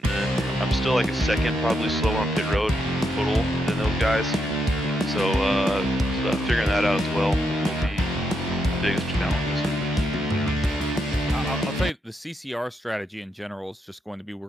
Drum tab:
CC |x-x-x-x-|x-x-x-x-|x-x-x-x-|x-x-x-x-|
SD |--o---o-|--o---o-|--o---o-|--o---oo|
T1 |--------|--------|--------|--------|
T2 |--------|--------|--------|--------|
FT |--------|--------|--------|--------|
BD |o---o--o|o---o--o|o---o--o|o---o---|

CC |x-x-x-x-|x-x-x-x-|x-x-x-x-|x-x-----|
SD |--o---o-|--o---o-|--o---o-|--o-o---|
T1 |--------|--------|--------|-----o--|
T2 |--------|--------|--------|------o-|
FT |--------|--------|--------|-------o|
BD |o---o--o|o---o--o|o---o--o|o---o---|

CC |xxxxxxxx|
SD |--o---o-|
T1 |--------|
T2 |--------|
FT |--------|
BD |o--oo--o|